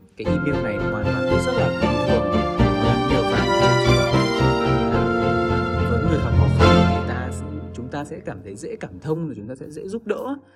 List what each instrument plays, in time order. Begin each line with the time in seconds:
0.25 double bass section F1, cello section F2, viola section F3 F4, bassoon F3, french horn section F3 C4, violin section A4 C5, clarinet C5, flute section F6
0.52 double bass section F1, cello section F2, viola section F3 F4, violin section A4 C5
0.79 double bass section F1, cello section F2, viola section F3 F4, violin section A4 C5
1.04 double bass section F1, cello section F2, viola section F3 F4, bassoon F3, violin section A4 C5 A5, clarinet C5, flute section F6
1.30 double bass section F1, cello section F2, viola section F3 F4, violin section A4 C5 C6
1.56 double bass section F1, cello section F2, viola section F3 F4, violin section A4 C5 A#5
1.81 double bass section D2, cello section D2, bassoon F3, viola section F3 F4, french horn section D4, violin section A4 D5 A5, clarinet D5, flute section D6
2.07 double bass section D2, cello section D2, viola section F3 F4, violin section A4 D5 G5
2.32 double bass section D2, cello section D2, viola section F3 F4, violin section A4 D5 F5
2.58 double bass section A#1, cello section A#2, french horn section G3, bassoon G3, viola section G3 D4, violin section A#4 D5 G5, clarinet D5, flute section D6
2.83 double bass section A#1, cello section A#2, viola section G3 D4, violin section A#4 D5
3.09 double bass section A#1, cello section A#2, viola section G3 D4, violin section A#4 D5
3.34 double bass section B1, cello section B2, bassoon G3, viola section G3 F4, french horn section F4, violin section G4 D5 B5, clarinet D5, flute section F6
3.61 double bass section B1, cello section B2, viola section G3 F4, violin section G4 D5
3.85 double bass section B1, cello section B2, viola section G3 F4, violin section G4 D5 D6
4.11 double bass section C2, cello section C3, bassoon G3, viola section G3 E4, french horn section A#3 E4, violin section A#4 C5 C6, clarinet A#4, flute section E6
4.38 double bass section C2, cello section C3, viola section G3 E4, violin section A#4 C5 A#5
4.65 double bass section C2, cello section C3, viola section G3 E4, violin section A#4 C5 G5
4.92 double bass section F1, cello section F2, timpani F2, bassoon F3, viola section F3 F4, french horn section F4, clarinet A4, violin section A4 C5 F5, flute section F6
5.00 timpani F2
5.08 timpani F2
5.17 double bass section F1, timpani F2, cello section F2, viola section F3 F4
5.21 violin section A4 C5
5.26 timpani F2
5.33 timpani F2
5.41 timpani F2
5.48 double bass section F1, cello section F2, timpani F2, viola section F3 F4, violin section A4 C5
5.57 timpani F2
5.65 timpani F2
5.74 double bass section F1, timpani F2, cello section F2, viola section F3 F4, french horn section A3
5.78 timpani F2, violin section A4
5.90 timpani F2
5.97 timpani F2
6.04 double bass section F1, cello section F2, timpani F2, viola section F3 F4, violin section C5
6.14 timpani F2
6.22 timpani F2
6.29 double bass section F1, timpani F2, cello section F2, viola section F3 F4, violin section A#4
6.38 timpani F2
6.45 timpani F2
6.59 double bass section F1, timpani F2, cello section F2, viola section F3 F4, bassoon F3, french horn section A3 F4, clarinet A4, violin section A4 C5 F5, flute section F6